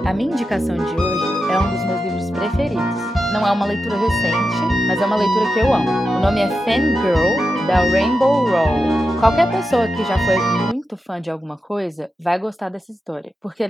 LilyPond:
<<
  \new Staff \with { instrumentName = "Clarinet" } { \time 7/8 \tempo 4 = 137 r2. r8 | r2. r8 | f''8 aes''8 bes''8 ces'''8 bes''8 d'''8 ces'''8 | bes''8 b''8 b''8 bes''8 aes''8 aes''8 fis''8 |
f''8 aes''8 bes''8 ces'''8 bes''8 d'''8 ces'''8 | bes''8 ces'''8 ces'''8 bes''8 aes''4 r8 | f''8 aes''8 bes''8 ces'''8 bes''8 d'''8 ces'''8 | }
  \new Staff \with { instrumentName = "Violin" } { \time 7/8 r2 ees'''8.~ ees'''32 ees'''32 d'''8 | f''4 r2 r8 | r2. r8 | r2. r8 |
r2. r8 | r4. ges'8 ees'4 r8 | d'8 f'8 f'8 aes'8 f'8 bes'8 aes'8 | }
  \new Staff \with { instrumentName = "Accordion" } { \time 7/8 r8 <ces' ees' aes' ces''>8 r8 <ces' ees' aes' ces''>8 r8 <ces' ees' aes' ces''>8 <ces' ees' aes' ces''>8 | r8 <bes d' f' bes'>8 r8 <bes d' f' bes'>8 r8 <bes d' f' bes'>8 <bes d' f' bes'>8 | r8 <bes d' f' bes'>8 r8 <bes d' f' bes'>8 r8 <bes d' f' bes'>8 <bes d' f' bes'>8 | r8 <b dis' fis' b'>8 r8 <b dis' fis' b'>8 r8 <b dis' fis' b'>8 <b dis' fis' b'>8 |
r8 <ces' ees' aes' ces''>8 r8 <ces' ees' aes' ces''>8 r8 <ces' ees' aes' ces''>8 <ces' ees' aes' ces''>8 | r8 <bes ees' ges' bes'>8 r8 <bes ees' ges' bes'>8 r8 <bes ees' ges' bes'>8 <bes ees' ges' bes'>8 | r8 <bes d' f' bes'>8 r8 <bes d' f' bes'>8 r8 <bes d' f' bes'>8 <bes d' f' bes'>8 | }
  \new Staff \with { instrumentName = "Tuba" } { \clef bass \time 7/8 aes,,4 ees,4 aes,,4. | bes,,4 f,4 bes,,4. | bes,,4 f,4 bes,,4. | b,,4 fis,4 b,,4. |
aes,,4 ees,4 aes,,4. | ees,4 bes,,4 ees,4. | bes,,4 f,4 bes,,4. | }
  \new DrumStaff \with { instrumentName = "Drums" } \drummode { \time 7/8 bd8 sn16 sn16 sn8 sn8 bd8 sn8 sn8 | bd16 sn16 sn8 sn8 sn16 sn16 bd16 sn16 sn8 sn16 sn16 | bd8 sn8 sn8 sn8 bd8 sn8 sn8 | bd8 sn8 sn8 sn8 bd8 sn4 |
bd8 sn8 sn8 sn8 bd8 sn8 sn8 | bd16 sn16 sn8 sn16 sn16 sn8 bd8 sn16 sn16 sn16 sn16 | bd8 sn8 sn8 sn8 bd8 sn8 sn8 | }
>>